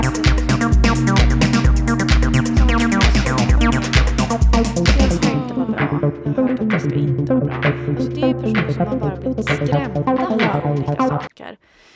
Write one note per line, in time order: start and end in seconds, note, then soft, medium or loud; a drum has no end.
0.00 5.30 C3 medium
0.00 0.09 C3 medium
0.00 5.30 A#3 medium
0.00 5.30 D#4 loud
0.00 open hi-hat loud
0.15 cross-stick soft
0.15 closed hi-hat medium
0.15 shaker medium
0.26 0.32 C3 loud
0.26 kick loud
0.26 clap loud
0.26 shaker medium
0.38 cross-stick medium
0.38 closed hi-hat medium
0.38 shaker soft
0.49 0.56 C3 medium
0.49 snare medium
0.49 open hi-hat loud
0.61 0.67 A#3 medium
0.61 cross-stick soft
0.61 open hi-hat medium
0.61 shaker medium
0.72 kick loud
0.72 shaker medium
0.84 0.93 A#3 loud
0.84 cross-stick medium
0.84 snare medium
0.84 closed hi-hat soft
0.84 shaker soft
0.95 open hi-hat loud
1.07 1.20 G3 medium
1.07 closed hi-hat medium
1.07 shaker medium
1.18 1.25 C3 loud
1.18 kick loud
1.18 cross-stick soft
1.18 clap loud
1.18 shaker medium
1.30 1.34 C3 medium
1.30 closed hi-hat soft
1.30 shaker soft
1.41 1.45 D#3 loud
1.41 cross-stick medium
1.41 snare medium
1.41 open hi-hat loud
1.53 1.59 A#3 medium
1.53 snare medium
1.53 closed hi-hat medium
1.53 shaker medium
1.64 1.71 C3 medium
1.64 kick loud
1.64 cross-stick medium
1.64 shaker medium
1.76 closed hi-hat medium
1.76 shaker soft
1.88 1.94 A#3 medium
1.88 open hi-hat loud
1.99 2.03 G3 medium
1.99 cross-stick soft
1.99 closed hi-hat medium
1.99 shaker medium
2.10 2.17 C3 medium
2.10 kick loud
2.10 clap loud
2.10 shaker medium
2.22 2.29 C3 medium
2.22 cross-stick medium
2.22 closed hi-hat medium
2.22 shaker soft
2.34 2.40 C3 loud
2.34 open hi-hat loud
2.46 cross-stick soft
2.46 closed hi-hat medium
2.46 shaker medium
2.57 2.63 C3 medium
2.57 kick loud
2.57 snare soft
2.57 shaker medium
2.69 2.78 A#3 loud
2.69 cross-stick medium
2.69 closed hi-hat soft
2.69 shaker soft
2.79 2.86 A#3 medium
2.79 clap soft
2.79 open hi-hat loud
2.92 3.04 G3 medium
2.92 closed hi-hat medium
2.92 shaker medium
3.02 3.09 C3 loud
3.02 kick loud
3.02 cross-stick soft
3.02 clap loud
3.02 shaker medium
3.15 3.21 C3 medium
3.15 snare medium
3.15 closed hi-hat soft
3.15 shaker soft
3.26 3.39 C3 medium
3.26 cross-stick medium
3.26 open hi-hat loud
3.38 3.44 A#2 medium
3.38 snare medium
3.38 closed hi-hat medium
3.38 shaker medium
3.49 3.56 C3 medium
3.49 kick loud
3.49 cross-stick medium
3.49 shaker medium
3.61 3.70 A#3 loud
3.61 closed hi-hat medium
3.61 shaker soft
3.72 3.79 C3 medium
3.72 open hi-hat loud
3.84 cross-stick soft
3.84 clap soft
3.84 closed hi-hat medium
3.84 shaker medium
3.95 4.02 C3 loud
3.95 kick loud
3.95 clap loud
3.95 shaker medium
4.07 cross-stick medium
4.07 closed hi-hat medium
4.07 shaker soft
4.18 4.25 C3 medium
4.18 snare medium
4.18 open hi-hat loud
4.30 4.36 A#3 medium
4.30 cross-stick soft
4.30 open hi-hat medium
4.30 shaker medium
4.41 kick loud
4.41 shaker medium
4.53 4.63 A#3 loud
4.53 cross-stick medium
4.53 snare medium
4.53 closed hi-hat soft
4.53 shaker soft
4.65 snare soft
4.65 open hi-hat loud
4.76 4.86 F3 medium
4.76 closed hi-hat medium
4.76 shaker medium
4.87 4.91 C4 medium
4.87 kick loud
4.87 snare medium
4.87 clap loud
4.87 shaker medium
4.99 5.09 C2 loud
4.99 snare medium
4.99 closed hi-hat soft
4.99 shaker soft
5.11 5.17 F3 medium
5.11 open hi-hat loud
5.22 5.29 D#3 medium
5.22 snare medium
5.22 closed hi-hat medium
5.22 shaker medium
5.34 11.27 D2 medium
5.34 11.27 C3 medium
5.34 5.40 D3 medium
5.34 11.27 F4 medium
5.34 shaker medium
5.46 shaker soft
5.57 5.63 C4 medium
5.69 5.72 A3 medium
5.69 closed hi-hat medium
5.69 shaker medium
5.79 5.86 D3 medium
5.79 clap loud
5.79 closed hi-hat medium
5.79 shaker soft
5.92 5.98 D3 medium
5.92 shaker soft
6.03 6.09 D3 loud
6.15 closed hi-hat soft
6.15 shaker medium
6.26 6.32 D3 medium
6.26 closed hi-hat medium
6.26 shaker medium
6.38 6.47 C4 medium
6.38 closed hi-hat soft
6.38 shaker soft
6.49 6.56 C4 medium
6.49 clap soft
6.61 6.74 A3 medium
6.61 closed hi-hat medium
6.61 shaker medium
6.72 6.79 D3 loud
6.72 clap loud
6.72 closed hi-hat medium
6.72 shaker medium
6.84 6.90 D3 medium
6.84 closed hi-hat soft
6.84 shaker soft
6.95 7.09 D3 medium
7.07 7.13 C3 medium
7.07 closed hi-hat medium
7.07 shaker medium
7.18 7.25 D3 medium
7.18 closed hi-hat medium
7.18 shaker soft
7.30 7.39 C4 loud
7.30 closed hi-hat soft
7.30 shaker soft
7.41 7.48 D3 medium
7.53 clap soft
7.53 closed hi-hat soft
7.53 shaker medium
7.64 7.71 D3 loud
7.64 clap loud
7.64 closed hi-hat medium
7.64 shaker soft
7.76 closed hi-hat soft
7.76 shaker soft
7.88 7.94 D3 medium
7.99 8.06 C4 medium
7.99 closed hi-hat soft
7.99 shaker medium
8.11 closed hi-hat medium
8.11 shaker soft
8.22 8.32 C4 medium
8.22 closed hi-hat soft
8.22 shaker soft
8.46 8.58 A3 medium
8.46 closed hi-hat soft
8.46 shaker medium
8.56 8.63 D3 loud
8.56 clap loud
8.56 closed hi-hat medium
8.56 shaker soft
8.69 8.72 D3 medium
8.69 closed hi-hat soft
8.69 shaker soft
8.80 8.84 F3 loud
8.92 8.98 C4 medium
8.92 closed hi-hat soft
8.92 shaker medium
9.03 9.09 D3 medium
9.03 closed hi-hat medium
9.03 shaker soft
9.15 shaker soft
9.26 9.32 C4 medium
9.38 9.42 A3 medium
9.38 closed hi-hat soft
9.38 shaker medium
9.49 9.56 D3 medium
9.49 clap loud
9.49 closed hi-hat medium
9.49 shaker soft
9.61 9.67 D3 medium
9.61 shaker soft
9.72 9.79 D3 loud
9.84 closed hi-hat soft
9.84 shaker medium
9.95 10.02 D3 medium
9.95 closed hi-hat medium
9.95 shaker soft
10.07 10.16 C4 loud
10.07 closed hi-hat soft
10.07 shaker soft
10.18 10.25 C4 medium
10.18 clap soft
10.30 10.43 A3 medium
10.30 closed hi-hat soft
10.30 shaker medium
10.41 10.48 D3 loud
10.41 clap loud
10.41 closed hi-hat medium
10.41 shaker medium
10.53 10.59 D3 medium
10.53 closed hi-hat soft
10.53 shaker soft
10.64 10.78 D3 medium
10.76 10.82 C3 medium
10.76 closed hi-hat soft
10.76 shaker medium
10.88 10.94 D3 medium
10.88 closed hi-hat medium
10.88 shaker medium
10.99 11.09 C4 loud
10.99 closed hi-hat soft
10.99 shaker soft
11.11 11.17 D3 medium
11.22 clap soft
11.22 closed hi-hat soft
11.22 shaker medium